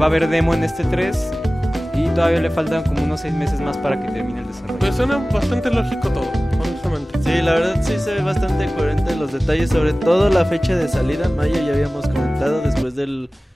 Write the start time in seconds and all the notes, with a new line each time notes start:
Already playing: D2 C4 E4 G4 A4
0.10 shaker
0.21 A3 G5, closed hi-hat, shaker
0.40 E2, muted clean electric guitar stroke, kick, closed hi-hat, shaker
0.52 A2 C4, snare, clap, closed hi-hat, shaker
0.71 shaker
0.82 B2 D#3 B3 F#4 A4 F#5, muted clean electric guitar stroke, kick, closed hi-hat
1.01 B3, closed hi-hat, shaker
1.14 D#5, muted clean electric guitar stroke, kick, closed hi-hat, shaker
1.32 muted fingered electric bass stroke, snare, shaker
1.44 F#1 A3 F#5, kick, closed hi-hat, shaker
1.63 A3, kick, closed hi-hat, shaker
1.74 B3 E5, muted fingered electric bass stroke, snare, clap, closed hi-hat, shaker
1.94 A1, muted clean electric guitar stroke, snare, shaker
2.05 E2 B3 D4 E4 G4, open hi-hat, shaker
2.24 D4, closed hi-hat, shaker
2.36 B3 D5, closed hi-hat, shaker
2.55 shaker
2.67 A3 E5, closed hi-hat, shaker
2.85 E2, muted clean electric guitar stroke, kick, closed hi-hat, shaker
2.97 E2 B3 F#5, snare, clap, closed hi-hat, shaker
3.17 shaker
3.28 E3 G5, muted clean electric guitar stroke, open hi-hat
3.47 G3, kick, closed hi-hat, shaker
3.58 G2 A3 D4 F#4 A4 F#5, muted clean electric guitar stroke
3.65 B3
3.89 G3
4.08 A3
4.20 B3
4.39 muted clean electric guitar stroke
4.69 B3
4.80 B1 B3 D4 F#4 G#4 F#5, kick, closed hi-hat, crash, tambourine, shaker
4.89 A4
5.00 shaker
5.12 A3 E5, closed hi-hat
5.30 D2, muted clean electric guitar stroke, kick, closed hi-hat, shaker
5.42 F#2 D4 D5, snare, clap, closed hi-hat, tambourine, shaker
5.61 shaker
5.72 B2 F#5, muted clean electric guitar stroke, kick, closed hi-hat, tambourine
5.92 B3, closed hi-hat, shaker
6.03 C2 C4 E4 G4 B4 G5, muted clean electric guitar stroke, kick, closed hi-hat, tambourine, shaker
6.22 snare, shaker
6.34 E1 A3, kick, closed hi-hat, tambourine
6.53 A3, kick, closed hi-hat, shaker
6.64 C4, muted fingered electric bass stroke, snare, clap, closed hi-hat, tambourine, shaker
6.84 G1, muted clean electric guitar stroke, snare, shaker
6.95 open hi-hat, tambourine
7.14 C2 D4, closed hi-hat, shaker
7.25 D2 C4 E4 F#4 A4 F#5, closed hi-hat, tambourine, shaker
7.45 shaker
7.56 A3 E5, closed hi-hat
7.75 D2, muted clean electric guitar stroke, kick, closed hi-hat, shaker
7.87 A2 C4 D5, snare, clap, closed hi-hat, tambourine, shaker
8.06 shaker
8.18 D3 F#5, muted clean electric guitar stroke, closed hi-hat, tambourine
8.36 A3, kick, closed hi-hat, shaker
8.48 C2 D4 E4 G4 B4 G5, muted clean electric guitar stroke, closed hi-hat, tambourine, shaker
8.67 snare, shaker
8.79 G1 G3, closed hi-hat, tambourine
8.98 G3, kick, closed hi-hat, shaker
9.09 A3, snare, clap, closed hi-hat, tambourine, shaker
9.28 muted clean electric guitar stroke, snare, shaker
9.40 B1, kick, open hi-hat, tambourine
9.59 A1 B3, closed hi-hat, shaker
9.70 B1 B3 D4 F#4 A4 B4, kick, closed hi-hat, tambourine, shaker
9.90 shaker
10.01 A3 E5, closed hi-hat
10.20 D2, muted clean electric guitar stroke, kick, closed hi-hat, shaker
10.32 F#2 D4, snare, clap, closed hi-hat, tambourine, shaker
10.51 shaker
10.63 B2, muted clean electric guitar stroke, kick, closed hi-hat, tambourine
10.81 B3, closed hi-hat, shaker
10.92 C2 C4 E4 G4 C5 D5, muted clean electric guitar stroke, kick, closed hi-hat, tambourine, shaker
11.12 muted fingered electric bass stroke, snare, shaker
11.24 E1 A3 C5, kick, closed hi-hat, tambourine
11.42 A3, kick, closed hi-hat, shaker
11.54 C4 E5, muted fingered electric bass stroke, snare, clap, closed hi-hat, tambourine, shaker
11.73 G1, muted clean electric guitar stroke, snare, shaker
11.85 open hi-hat, tambourine
12.04 C2 D4, closed hi-hat, shaker
12.15 D2 C4 E4 F#4 A4 F#5, tambourine, shaker
12.35 shaker
12.46 A3 E5, shaker
12.65 D2, muted clean electric guitar stroke, kick, shaker
12.76 A2 C4 D5, snare, clap, tambourine, shaker